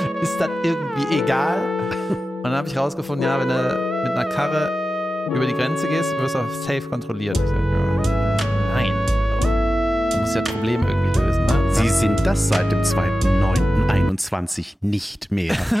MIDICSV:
0, 0, Header, 1, 6, 480
1, 0, Start_track
1, 0, Tempo, 689655
1, 795, Time_signature, 6, 3, 24, 8
1, 9808, End_track
2, 0, Start_track
2, 0, Title_t, "Flugelhorn"
2, 0, Program_c, 0, 56
2, 0, Note_on_c, 0, 73, 105
2, 85, Note_off_c, 0, 73, 0
2, 100, Note_on_c, 0, 73, 94
2, 334, Note_on_c, 0, 71, 100
2, 345, Note_off_c, 0, 73, 0
2, 579, Note_on_c, 0, 68, 90
2, 590, Note_off_c, 0, 71, 0
2, 815, Note_on_c, 0, 69, 87
2, 826, Note_off_c, 0, 68, 0
2, 1765, Note_off_c, 0, 69, 0
2, 2247, Note_on_c, 0, 71, 103
2, 2483, Note_on_c, 0, 75, 95
2, 2494, Note_off_c, 0, 71, 0
2, 2725, Note_on_c, 0, 76, 108
2, 2735, Note_off_c, 0, 75, 0
2, 2973, Note_on_c, 0, 75, 98
2, 2983, Note_off_c, 0, 76, 0
2, 3684, Note_off_c, 0, 75, 0
2, 3687, Note_on_c, 0, 73, 104
2, 4853, Note_off_c, 0, 73, 0
2, 5131, Note_on_c, 0, 71, 91
2, 5556, Note_on_c, 0, 75, 77
2, 5567, Note_off_c, 0, 71, 0
2, 5612, Note_on_c, 0, 76, 110
2, 5622, Note_off_c, 0, 75, 0
2, 5861, Note_on_c, 0, 73, 102
2, 5872, Note_off_c, 0, 76, 0
2, 6576, Note_on_c, 0, 76, 110
2, 6587, Note_off_c, 0, 73, 0
2, 7294, Note_on_c, 0, 69, 89
2, 7305, Note_off_c, 0, 76, 0
2, 7533, Note_on_c, 0, 71, 99
2, 7544, Note_off_c, 0, 69, 0
2, 7778, Note_on_c, 0, 75, 101
2, 7789, Note_off_c, 0, 71, 0
2, 8013, Note_on_c, 0, 73, 93
2, 8023, Note_off_c, 0, 75, 0
2, 8256, Note_on_c, 0, 76, 97
2, 8266, Note_off_c, 0, 73, 0
2, 8537, Note_off_c, 0, 76, 0
2, 8736, Note_on_c, 0, 75, 94
2, 8982, Note_on_c, 0, 73, 94
2, 8992, Note_off_c, 0, 75, 0
2, 9208, Note_off_c, 0, 73, 0
2, 9215, Note_on_c, 0, 73, 98
2, 9454, Note_on_c, 0, 71, 90
2, 9464, Note_off_c, 0, 73, 0
2, 9808, Note_off_c, 0, 71, 0
2, 9808, End_track
3, 0, Start_track
3, 0, Title_t, "Tine electric piano"
3, 0, Program_c, 1, 4
3, 0, Control_c, 1, 64, 127
3, 0, Note_on_c, 1, 54, 60
3, 0, Note_on_c, 1, 57, 55
3, 0, Note_on_c, 1, 64, 57
3, 0, Note_on_c, 1, 68, 57
3, 0, Note_on_c, 1, 71, 68
3, 757, Note_off_c, 1, 54, 0
3, 764, Note_off_c, 1, 64, 0
3, 769, Note_off_c, 1, 68, 0
3, 775, Note_off_c, 1, 57, 0
3, 777, Note_on_c, 1, 54, 66
3, 781, Note_off_c, 1, 71, 0
3, 791, Note_on_c, 1, 63, 49
3, 804, Control_c, 1, 64, 0
3, 808, Note_on_c, 1, 69, 58
3, 823, Note_on_c, 1, 71, 72
3, 838, Note_off_c, 1, 63, 0
3, 838, Note_on_c, 1, 64, 56
3, 915, Control_c, 1, 64, 127
3, 2198, Note_off_c, 1, 54, 0
3, 2214, Note_off_c, 1, 69, 0
3, 2220, Note_on_c, 1, 54, 62
3, 2221, Note_off_c, 1, 71, 0
3, 2222, Note_off_c, 1, 64, 0
3, 2230, Note_on_c, 1, 64, 59
3, 2243, Note_on_c, 1, 68, 61
3, 2245, Control_c, 1, 64, 0
3, 2255, Note_on_c, 1, 69, 62
3, 2266, Note_on_c, 1, 71, 72
3, 2382, Control_c, 1, 64, 127
3, 3639, Note_off_c, 1, 54, 0
3, 3645, Note_off_c, 1, 64, 0
3, 3651, Note_off_c, 1, 68, 0
3, 3657, Note_off_c, 1, 69, 0
3, 3660, Note_on_c, 1, 51, 62
3, 3663, Note_off_c, 1, 71, 0
3, 3677, Note_on_c, 1, 61, 58
3, 3685, Control_c, 1, 64, 0
3, 3692, Note_on_c, 1, 65, 47
3, 3706, Note_on_c, 1, 69, 64
3, 3728, Note_off_c, 1, 65, 0
3, 3737, Note_on_c, 1, 66, 53
3, 3811, Control_c, 1, 64, 127
3, 5080, Note_off_c, 1, 51, 0
3, 5088, Note_off_c, 1, 61, 0
3, 5096, Note_on_c, 1, 54, 64
3, 5102, Note_off_c, 1, 69, 0
3, 5108, Note_on_c, 1, 64, 60
3, 5118, Note_off_c, 1, 66, 0
3, 5120, Note_on_c, 1, 68, 59
3, 5125, Control_c, 1, 64, 0
3, 5131, Note_on_c, 1, 69, 63
3, 5143, Note_on_c, 1, 71, 69
3, 5262, Control_c, 1, 64, 127
3, 6518, Note_off_c, 1, 54, 0
3, 6523, Note_off_c, 1, 64, 0
3, 6529, Note_off_c, 1, 68, 0
3, 6535, Note_off_c, 1, 69, 0
3, 6536, Note_on_c, 1, 59, 60
3, 6541, Note_off_c, 1, 71, 0
3, 6561, Note_on_c, 1, 64, 54
3, 6565, Control_c, 1, 64, 0
3, 6583, Note_on_c, 1, 69, 70
3, 6682, Control_c, 1, 64, 127
3, 7957, Note_off_c, 1, 59, 0
3, 7970, Note_off_c, 1, 64, 0
3, 7980, Note_on_c, 1, 54, 60
3, 7981, Note_off_c, 1, 69, 0
3, 7999, Note_on_c, 1, 61, 55
3, 8004, Control_c, 1, 64, 0
3, 8012, Note_on_c, 1, 64, 60
3, 8028, Note_on_c, 1, 70, 69
3, 8109, Control_c, 1, 64, 127
3, 9399, Note_off_c, 1, 54, 0
3, 9409, Note_off_c, 1, 61, 0
3, 9416, Note_off_c, 1, 64, 0
3, 9420, Note_on_c, 1, 59, 68
3, 9424, Note_off_c, 1, 70, 0
3, 9443, Note_on_c, 1, 64, 60
3, 9445, Control_c, 1, 64, 0
3, 9466, Note_on_c, 1, 69, 73
3, 9553, Control_c, 1, 64, 127
3, 9808, Note_off_c, 1, 59, 0
3, 9808, Note_off_c, 1, 64, 0
3, 9808, Note_off_c, 1, 69, 0
3, 9808, End_track
4, 0, Start_track
4, 0, Title_t, "Analog synth pad"
4, 0, Program_c, 2, 89
4, 5117, Note_on_c, 2, 54, 79
4, 5118, Note_on_c, 2, 61, 72
4, 5119, Note_on_c, 2, 64, 73
4, 5120, Note_on_c, 2, 57, 77
4, 5120, Note_on_c, 2, 71, 87
4, 5120, Note_on_c, 2, 80, 74
4, 6541, Note_off_c, 2, 54, 0
4, 6542, Note_off_c, 2, 61, 0
4, 6542, Note_off_c, 2, 64, 0
4, 6543, Note_off_c, 2, 57, 0
4, 6543, Note_off_c, 2, 71, 0
4, 6543, Note_off_c, 2, 80, 0
4, 6554, Note_on_c, 2, 59, 78
4, 6555, Note_on_c, 2, 64, 84
4, 6557, Note_on_c, 2, 57, 76
4, 7980, Note_off_c, 2, 59, 0
4, 7982, Note_off_c, 2, 57, 0
4, 7993, Note_on_c, 2, 68, 80
4, 7995, Note_on_c, 2, 54, 78
4, 7997, Note_on_c, 2, 70, 89
4, 7999, Note_on_c, 2, 61, 78
4, 9407, Note_off_c, 2, 64, 0
4, 9420, Note_off_c, 2, 54, 0
4, 9420, Note_off_c, 2, 68, 0
4, 9421, Note_off_c, 2, 70, 0
4, 9423, Note_off_c, 2, 61, 0
4, 9441, Note_on_c, 2, 57, 80
4, 9441, Note_on_c, 2, 59, 78
4, 9441, Note_on_c, 2, 64, 90
4, 9808, Note_off_c, 2, 57, 0
4, 9808, Note_off_c, 2, 59, 0
4, 9808, Note_off_c, 2, 64, 0
4, 9808, End_track
5, 0, Start_track
5, 0, Title_t, "Fingered electric bass"
5, 0, Program_c, 3, 33
5, 5124, Note_on_c, 3, 30, 100
5, 5572, Note_off_c, 3, 30, 0
5, 5603, Note_on_c, 3, 32, 91
5, 6561, Note_off_c, 3, 32, 0
5, 6561, Note_on_c, 3, 30, 108
5, 7052, Note_off_c, 3, 30, 0
5, 7052, Note_on_c, 3, 28, 94
5, 7495, Note_off_c, 3, 28, 0
5, 7526, Note_on_c, 3, 30, 95
5, 7737, Note_off_c, 3, 30, 0
5, 7762, Note_on_c, 3, 28, 95
5, 8003, Note_off_c, 3, 28, 0
5, 8003, Note_on_c, 3, 30, 113
5, 8451, Note_off_c, 3, 30, 0
5, 8483, Note_on_c, 3, 32, 95
5, 9411, Note_off_c, 3, 32, 0
5, 9442, Note_on_c, 3, 30, 106
5, 9808, Note_off_c, 3, 30, 0
5, 9808, End_track
6, 0, Start_track
6, 0, Title_t, "Drums"
6, 5114, Note_on_c, 9, 42, 83
6, 5116, Note_on_c, 9, 36, 126
6, 5184, Note_off_c, 9, 42, 0
6, 5186, Note_off_c, 9, 36, 0
6, 5595, Note_on_c, 9, 36, 81
6, 5598, Note_on_c, 9, 42, 72
6, 5665, Note_off_c, 9, 36, 0
6, 5668, Note_off_c, 9, 42, 0
6, 5836, Note_on_c, 9, 42, 62
6, 5847, Note_on_c, 9, 39, 107
6, 5906, Note_off_c, 9, 42, 0
6, 5916, Note_off_c, 9, 39, 0
6, 6316, Note_on_c, 9, 36, 105
6, 6317, Note_on_c, 9, 42, 69
6, 6385, Note_off_c, 9, 36, 0
6, 6387, Note_off_c, 9, 42, 0
6, 6554, Note_on_c, 9, 42, 82
6, 6555, Note_on_c, 9, 36, 121
6, 6623, Note_off_c, 9, 42, 0
6, 6624, Note_off_c, 9, 36, 0
6, 7037, Note_on_c, 9, 42, 73
6, 7107, Note_off_c, 9, 42, 0
6, 7277, Note_on_c, 9, 42, 65
6, 7287, Note_on_c, 9, 39, 113
6, 7346, Note_off_c, 9, 42, 0
6, 7357, Note_off_c, 9, 39, 0
6, 7754, Note_on_c, 9, 36, 99
6, 7755, Note_on_c, 9, 42, 74
6, 7824, Note_off_c, 9, 36, 0
6, 7824, Note_off_c, 9, 42, 0
6, 7994, Note_on_c, 9, 36, 121
6, 7995, Note_on_c, 9, 42, 84
6, 8064, Note_off_c, 9, 36, 0
6, 8064, Note_off_c, 9, 42, 0
6, 8474, Note_on_c, 9, 36, 79
6, 8476, Note_on_c, 9, 42, 70
6, 8544, Note_off_c, 9, 36, 0
6, 8546, Note_off_c, 9, 42, 0
6, 8716, Note_on_c, 9, 42, 60
6, 8727, Note_on_c, 9, 39, 108
6, 8786, Note_off_c, 9, 42, 0
6, 8796, Note_off_c, 9, 39, 0
6, 9196, Note_on_c, 9, 36, 100
6, 9197, Note_on_c, 9, 42, 71
6, 9265, Note_off_c, 9, 36, 0
6, 9267, Note_off_c, 9, 42, 0
6, 9436, Note_on_c, 9, 36, 127
6, 9436, Note_on_c, 9, 42, 84
6, 9505, Note_off_c, 9, 36, 0
6, 9505, Note_off_c, 9, 42, 0
6, 9808, End_track
0, 0, End_of_file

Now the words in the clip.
Ist das irgendwie egal? Und dann habe ich rausgefunden, ja, wenn du mit einer Karre über die Grenze gehst, wirst du auch safe kontrolliert. Ich dachte, nein. So. Da muss ich das Problem irgendwie lösen, ne? Sie sind das seit dem 2.9.21 nicht mehr.